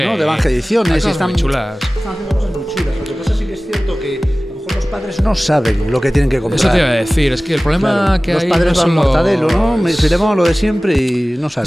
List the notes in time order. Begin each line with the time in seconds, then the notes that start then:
0.39 kick
0.87 B4, kick, clap
1.35 kick
1.83 kick, clap
1.96 A4
2.31 kick
2.55 A4
2.68 A4
2.79 E4, kick, clap
3.27 kick
3.75 G4, kick, clap
3.88 G4
4.23 kick
4.71 B4, kick, clap
5.19 kick
5.67 kick, clap
5.80 A4
6.15 kick
6.52 E4
6.63 kick, clap
7.00 E4
7.11 kick
7.59 kick, clap
8.07 kick
8.55 B4, kick, clap
9.03 kick
9.51 kick, clap
9.64 A4
9.99 kick
10.23 A4
10.36 A4
10.47 E4, kick, clap
10.95 kick